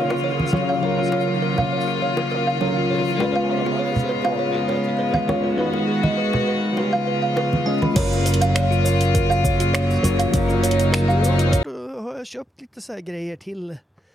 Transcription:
Already playing: string section C#3 F#3 A#3 F4, fm electric piano F#3 C#4 F4 A#4, synth texture F5
0.10 kalimba F4, high bongo
0.24 kalimba C#5
0.40 high conga
0.52 fm electric piano F#3 C#4 F4 C#5, kalimba A#4, high bongo, high conga
0.69 kalimba F5
0.81 fm electric piano F#3 C#4 F4 A#4, kalimba C#5
0.99 kalimba F4
1.12 kalimba C#5, high bongo
1.42 kalimba A#4
1.58 kalimba F5, high bongo, low conga
1.72 kalimba C#5
1.88 kalimba F4
2.02 kalimba C#5
2.17 high bongo
2.31 kalimba A#4
2.47 kalimba F5
2.61 fm electric piano F#3 C#4 F4 A#4, kalimba C#5, high bongo
2.77 kalimba F4
2.90 kalimba C#5
3.19 fm electric piano G#3 C#4 F4 B4, string section G#3 B3, kalimba B4, high bongo
3.35 kalimba F5
3.50 kalimba C#5
3.65 kalimba F4, high bongo
3.79 kalimba C#5
3.96 low conga
4.09 kalimba B4
4.24 kalimba F5, high bongo
4.39 kalimba C#5
4.55 kalimba F4
4.68 kalimba C#5, high bongo
4.99 kalimba B4
5.14 kalimba F5, high conga
5.27 fm electric piano G#3 C#4 F4 C#5, kalimba C#5, high bongo, high conga
5.44 kalimba F4
5.57 string section D#3 F#4, fm electric piano G#3 D#4 F#4 B4, kalimba B4
5.74 high bongo
5.87 kalimba G#4
6.03 kalimba D#5, high conga
6.17 kalimba B4
6.33 kalimba D#4, high bongo, low conga
6.48 kalimba B4
6.77 string section C#3 F4, kalimba B4, high bongo
6.93 kalimba F5
7.07 kalimba B4
7.22 kalimba F5
7.36 kalimba B4, high bongo
7.53 high conga
7.66 fm electric piano G#3 C#4 F4 D#5, kalimba G#5
7.82 kalimba B5, high bongo, high conga
7.94 fingered electric bass F#1, string section C#3 F#3 A#3 F4, fm electric piano F#3 C#4 F4 A#4, kalimba C#5, kick, closed hi-hat, crash, shaker
8.13 shaker
8.25 kalimba A#4, closed hi-hat, shaker
8.34 closed hi-hat
8.41 kalimba F5, closed hi-hat, shaker
8.55 kalimba C#5, finger snap, closed hi-hat, shaker
8.71 kalimba F4, shaker
8.84 kalimba C#5, shaker
9.01 closed hi-hat, shaker
9.14 kalimba A#4, kick, closed hi-hat, shaker
9.30 kalimba F5, shaker
9.44 kalimba C#5, kick, shaker
9.60 kalimba F4, closed hi-hat, shaker
9.73 kalimba C#5, finger snap, closed hi-hat, shaker
9.90 shaker
10.03 fingered electric bass F#1, fm electric piano F#3 C#4 F4 C#5, kalimba A#4, closed hi-hat, shaker
10.19 kalimba F5, closed hi-hat, shaker
10.32 fingered electric bass F#1, fm electric piano F#3 C#4 F4 A#4, string section D#4, kalimba C#5, kick, closed hi-hat, shaker
10.48 kalimba F4, shaker
10.63 kalimba C#5, closed hi-hat, shaker
10.71 closed hi-hat
10.80 closed hi-hat, shaker
10.92 kalimba A#4, finger snap, closed hi-hat, shaker
11.08 kalimba F5, shaker
11.22 kalimba C#5, shaker
11.38 kalimba F4, closed hi-hat, shaker
11.52 kalimba C#5, kick, closed hi-hat, shaker

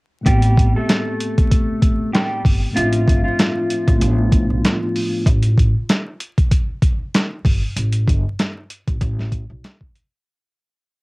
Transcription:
0.21 tine electric piano A2 A3 B3
0.26 upright bass A1, clean electric guitar G3 G4, tine electric piano C4 G4, kick, closed hi-hat
0.42 closed hi-hat
0.58 kick, closed hi-hat
0.76 clean electric guitar A3 A4
0.89 snare, clap, closed hi-hat
1.20 closed hi-hat
1.38 kick, closed hi-hat
1.51 kick, closed hi-hat
1.82 kick, closed hi-hat
2.13 clean electric guitar G3 G4, snare, clap, closed hi-hat
2.45 upright bass G1, kick, open hi-hat
2.71 tine electric piano A2 A3 C4
2.76 upright bass A1, clean electric guitar F3 F4, tine electric piano D4 F4 E5, closed hi-hat
2.93 closed hi-hat
3.08 upright bass G1, kick, closed hi-hat
3.24 clean electric guitar F3 F4
3.39 snare, clap, closed hi-hat
3.70 closed hi-hat
3.88 upright bass A1, kick, closed hi-hat
3.96 tine electric piano A2 A3 B3
4.01 upright bass A1, tine electric piano D4 F4, closed hi-hat
4.32 kick, closed hi-hat
4.50 upright bass B1
4.65 snare, clap, closed hi-hat
4.96 open hi-hat
5.26 upright bass A1, kick, closed hi-hat
5.43 closed hi-hat
5.58 kick, closed hi-hat
5.89 snare, clap, closed hi-hat
6.20 closed hi-hat
6.38 kick, closed hi-hat
6.51 kick, closed hi-hat
6.82 kick, closed hi-hat
7.14 snare, clap, closed hi-hat
7.45 upright bass G1, kick, open hi-hat
7.76 upright bass A1, closed hi-hat
7.93 closed hi-hat
8.08 upright bass G1, kick, closed hi-hat
8.39 snare, clap, closed hi-hat
8.70 closed hi-hat
8.88 upright bass A1, kick, closed hi-hat
9.01 upright bass A1, kick, closed hi-hat
9.20 snare
9.32 kick, closed hi-hat
9.50 upright bass B1
9.64 snare, clap, closed hi-hat
9.81 kick
9.96 closed hi-hat

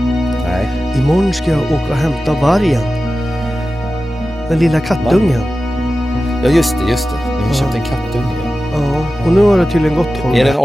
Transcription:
Already playing: double bass section B1, sub bass B1, cello section B2, violin section D#4 D#5 F#5 D#6 F#6 A#6, glass harmonica B4 D#5 F#5, vibraphone F#5, sub drop
0.35 cello section B3
0.73 cello section B3
1.12 cello section B3
1.50 sub bass A#1, double bass section A#1, cello section A#2, glass harmonica A#4
1.61 violin section B6
1.90 cello section A#2
2.18 violin section G6
2.28 cello section A#2
2.67 cello section A#2
3.05 cello section A#2, vibraphone F6
3.44 cello section A#3
3.83 cello section A#3
4.22 cello section A#3
4.59 sub bass B1, double bass section B1, cello section B2, violin section D#4 D#5 F#5, glass harmonica B4 F#5
4.98 cello section B2
5.37 cello section B2
5.75 cello section B2
6.13 cello section B2
6.52 cello section B3, vibraphone D4 D6
6.89 cello section B3
7.28 cello section B3
7.65 sub bass A#1, double bass section A#1, cello section A#2, glass harmonica A#4
8.04 cello section A#2
8.42 cello section A#2
8.81 cello section A#2
9.19 cello section A#2
9.58 cello section A#3
9.96 cello section A#3
10.34 cello section A#3

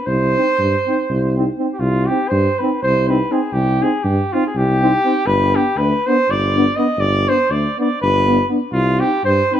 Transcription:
0.06 tuba C2, cornet C5
0.37 trombone C4, euphonium D#4
0.59 tuba G2
0.87 trombone C4, euphonium D#4
1.10 tuba C2
1.37 trombone C4, euphonium D#4
1.58 trombone C4, euphonium D#4
1.73 cornet G4
1.80 tuba C2, cornet F4
2.06 euphonium D#4, cornet G4
2.10 trombone C4
2.29 tuba G2, cornet C5
2.59 trombone C4, euphonium D#4, cornet B4
2.83 tuba C2, cornet C5
3.08 trombone C4, euphonium D#4, cornet B4
3.30 trombone C4, euphonium D#4, cornet G#4
3.53 tuba C2, cornet G4
3.81 trombone C4, euphonium D#4, cornet G#4
4.03 tuba G2, cornet G4
4.33 trombone C4, euphonium D#4, cornet F4
4.47 cornet G#4
4.56 tuba C2, cornet G4
4.82 trombone C4, euphonium D#4
5.05 trombone C4, euphonium D#4
5.26 tuba G1, cornet B4
5.55 trombone B3, euphonium D4, cornet G4
5.76 tuba D2, cornet B4
6.07 trombone B3, euphonium D4, cornet C5
6.28 tuba G1, cornet D5
6.56 trombone B3, euphonium D4
6.76 trombone B3, euphonium D4, cornet D#5
6.97 tuba G1, cornet D5
7.27 trombone B3, euphonium D4, cornet C5
7.50 tuba D2, cornet D5
7.79 trombone B3, euphonium D4, cornet D5
8.02 tuba G1, cornet B4
8.27 trombone B3, euphonium D4
8.49 trombone B3, euphonium D4
8.72 tuba C2, cornet F4
9.00 trombone C4, euphonium D#4, cornet G4
9.24 tuba G2, cornet C5
9.52 trombone C4, euphonium D#4, cornet B4

